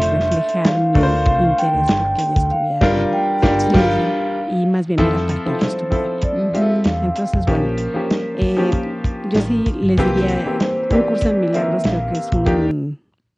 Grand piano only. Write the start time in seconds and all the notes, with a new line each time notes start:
Already playing: A3 D4 F4 C5
0.94 A3 D4 F4 A#4
1.03 C5
2.81 G3 D4 F4 A#4
3.42 G3 D4 F4 A#4
3.74 G3 D4 F4 A#4
4.98 F3 C4 E4 A4
5.46 F3 C4 E4 A4
5.90 F3 C4 E4 A4
6.54 C4 F4 G4
6.61 A4
7.47 F3 A#3 C#4 G4
7.94 F3 A#3 C#4 G4
8.56 F3 A#3 C#4 G4
9.98 E3 A#3 C4 G4
10.46 E3 A#3 C4 G4
10.91 E3 A#3 C4 G4
11.54 D#3 A#3 C4 A#4
11.61 E3
12.46 D#3 A#3 D4 G4